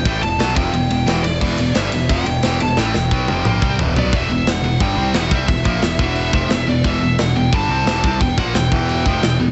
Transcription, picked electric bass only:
X:1
M:4/4
L:1/8
Q:1/4=177
K:Em
V:1 name="Picked electric bass" clef=bass
A,,, E,,, B,,, =F,,, E,,, E,,, E,,, E,,, | E,,, E,,, G,,, E,,, =F,,, E,,, E,,, E,,, | A,,, E,,, B,,, =F,,, ^A,,, C,, E,,, B,,, | E,,, E,,, E,,, E,,, G,,, C,, E,,, C,, |
E,,, ^A,,, E,,, E,,,2 =F,,, E,,, E,,, | E,,, E,,, E,,, E,,, G,,, C,, E,,, C,, | E,,, ^A,,, E,,, E,,,2 =F,,, E,,, E,,, |]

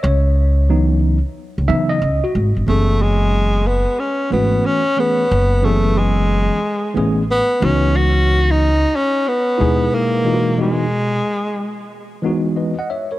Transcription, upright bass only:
X:1
M:4/4
L:1/16
Q:"Swing 16ths" 1/4=91
K:F#m
V:1 name="Upright bass" clef=bass
C,,6- C,, z2 C,, C,2 C,, z G,,, =G,,, | F,,,6- F,,, z3 G,,,2 z4 | F,,,6- F,,, z3 A,,,3 z C,,2- | C,,6- C,, z3 ^D,,2 z4 |
z16 |]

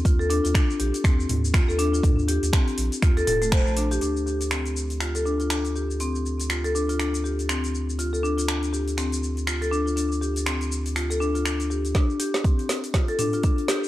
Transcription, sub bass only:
X:1
M:4/4
L:1/16
Q:"Swing 16ths" 1/4=121
K:Dphr
V:1 name="Sub bass" clef=bass
E,,3 E,, z2 B,,, z E,,2 E,,3 E,,3 | E,,3 E,, z2 B,,, z E,,2 E,,,3 B,,,3 | D,,16- | D,,16- |
D,,16- | D,,16 | D,,3 D,, z2 A,,, z6 D,,3 |]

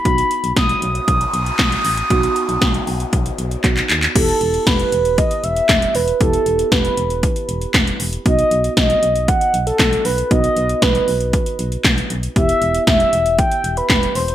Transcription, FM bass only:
X:1
M:4/4
L:1/16
Q:1/4=117
K:Em
V:1 name="FM bass" clef=bass
B,,,2 z B,,, B,,,2 B,,,2 B,,,2 B,,,2 B,,,2 A,,,2 | B,,,2 z B,,, B,,,2 B,,,2 B,,,2 B,,,2 B,,,2 ^D,,2 | E,,,2 E,,,2 E,,,2 E,,,3 z E,,,2 E,,,2 E,,,2 | E,,,2 E,,,2 E,,,2 E,,,3 z E,,,2 E,,,2 E,,,2 |
B,,,2 B,,,2 B,,,2 B,,,3 z B,,,2 B,,,2 B,,,2 | B,,,2 B,,,2 B,,,2 B,,,3 z B,,,2 B,,,2 B,,,2 | E,,,2 E,,,2 E,,,2 E,,,3 z E,,,2 E,,,2 E,,,2 |]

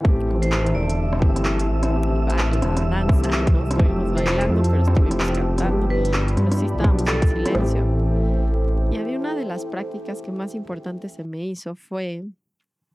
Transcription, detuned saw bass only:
X:1
M:4/4
L:1/16
Q:"Swing 16ths" 1/4=128
K:Am
V:1 name="Detuned saw bass" clef=bass
A,,,6 E,,,4 G,,,4 A,,,2- | A,,,6 E,,,4 C,,6 | F,,,6 F,,4 F,,,6 | G,,,6 G,,3 B,,,6 z |
A,,,12 z4 | z16 |]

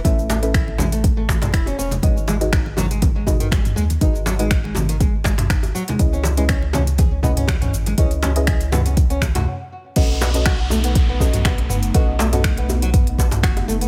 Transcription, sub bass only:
X:1
M:4/4
L:1/8
Q:"Swing 16ths" 1/4=121
K:Bmix
V:1 name="Sub bass" clef=bass
A,,,6 E,,, E,,, | G,,,6- G,,, D,, | G,,,6- G,,, z | C,,6- C,, G,,, |
C,,6 z2 | B,,,6- B,,, F,,, | B,,,6 F,,, F,,, |]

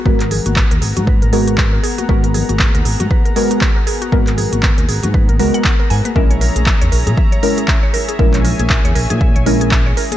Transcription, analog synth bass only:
X:1
M:4/4
L:1/16
Q:"Swing 16ths" 1/4=118
K:G#m
V:1 name="Analog synth bass" clef=bass
G,,,3 G,,,2 D,, G,,, G,,2 G,,,4- G,,, z2 | G,,,3 G,,,2 D,, G,,, G,, z8 | G,,,3 G,,,2 D,, G,,, G,,2 G,,, C,, z3 G,, z | A,,,3 A,,,2 E,, A,,, A,, z8 |
A,,,3 A,,,2 E,, A,,, A,,2 A,,,4- A,,, z2 |]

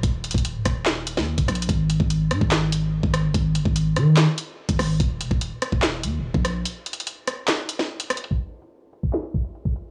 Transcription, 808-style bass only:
X:1
M:4/4
L:1/16
Q:1/4=145
K:D#phr
V:1 name="808-style bass" clef=bass
D,,,3 D,,,2 C,,, D,,,4- D,,, D,,2 C,,, A,,,2 | G,,,3 G,,,3 G,, G,,,6 G,,,2 =G,,, | G,,,2 =G,,, ^G,,,3 D,3 z4 G,,, G,,,2 | D,,,2 E,,, D,,,2 z2 D,,,3 D,,3/2 D,,,3/2 A,,,3 |
z16 | z16 |]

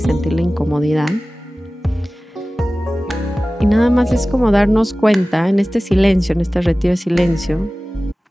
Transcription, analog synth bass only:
X:1
M:4/4
L:1/16
Q:"Swing 16ths" 1/4=59
K:F#
V:1 name="Analog synth bass" clef=bass
D,,3 E,, z2 E,, E,, z2 D,,2 C,, z D,, C,, | F,,,3 A,,, z2 A,,, A,,, A,,,2 G,,, z =G,,, F,,, z F,,, |]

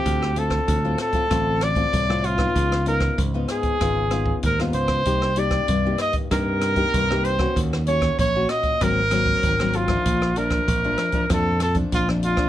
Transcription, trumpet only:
X:1
M:4/4
L:1/8
Q:1/4=96
K:Bb
V:1 name="Trumpet"
G A2 A2 d2 F- | F B z _A3 B c- | c d2 e B3 c | z _d d e B3 F- |
F B3 A A F F |]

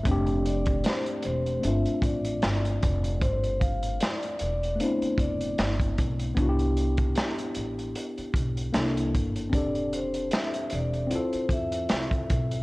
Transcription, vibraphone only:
X:1
M:4/4
L:1/16
Q:"Swing 16ths" 1/4=76
K:C
V:1 name="Vibraphone"
z2 d2 c d c2 e2 d6 | c2 f2 d2 d2 c2 d3 z3 | z16 | d2 c2 e2 d2 c2 e6 |]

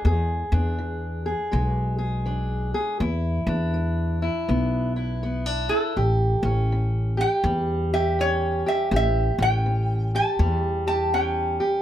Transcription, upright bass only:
X:1
M:4/4
L:1/8
Q:"Swing" 1/4=81
K:A
V:1 name="Upright bass" clef=bass
E,, E,,3 B,,,4 | E,, E,,3 B,,,4 | A,,, A,,,3 E,,4 | A,,, A,,,3 E,,4 |]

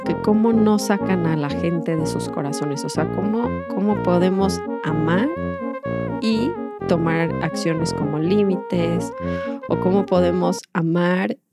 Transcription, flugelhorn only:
X:1
M:2/4
L:1/16
Q:"Swing 16ths" 1/4=125
K:Bbm
V:1 name="Flugelhorn"
B2 A =G A2 B2 | A2 B c d2 z c | B2 A =G A2 B2 | =G A2 B c d2 c |
B2 A =G A2 B2 | A2 B c d2 c c | d2 B c B2 A2 | =G A2 B c d2 c |
B2 A =G/2 G/2 A2 B2 | A2 B c d2 z c | B2 A =G A2 B2 |]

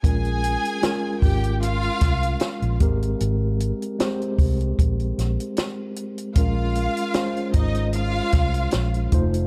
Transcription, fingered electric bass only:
X:1
M:4/4
L:1/16
Q:"Swing 16ths" 1/4=76
K:Bbdor
V:1 name="Fingered electric bass" clef=bass
B,,,3 z3 A,,,4 C,,2 z B,,, A,,,2 | A,,,3 z3 C,,2 B,,,2 B,,, z4 z | B,,,3 z3 A,,,4 C,,2 B,,,2 F,,,2 |]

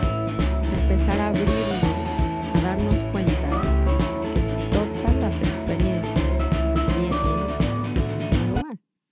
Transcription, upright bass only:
X:1
M:4/4
L:1/8
Q:"Swing" 1/4=166
K:A
V:1 name="Upright bass" clef=bass
A,,,2 C,,2 C,,2 E,,2 | A,,,2 E,,2 E,,2 E,, =G,, | A,,,2 C,,2 C,,2 z2 | A,,,2 E,,2 E,,2 E,, =G,, |
A,,,2 C,,2 C,,2 C,,2 | D,,2 A,,2 A,,2 A,, B,, |]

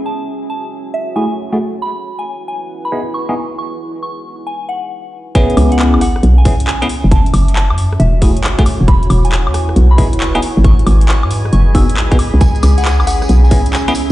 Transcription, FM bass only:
X:1
M:4/4
L:1/16
Q:"Swing 16ths" 1/4=136
K:C#m
V:1 name="FM bass" clef=bass
z16 | z16 | z16 | z2 C,,3 G,,,3 B,,,3 C,,3 z F,,,- |
F,,,2 F,,,3 F,,3 E,,,3 F,,,3 z E,,,- | E,,,2 E,,,3 E,,3 B,,,3 E,,,3 z G,,,- | G,,,2 G,,,3 G,,3 F,,,3 G,,,3 z C,,- | C,,2 C,,3 G,,,3 B,,,3 C,,3 z2 |]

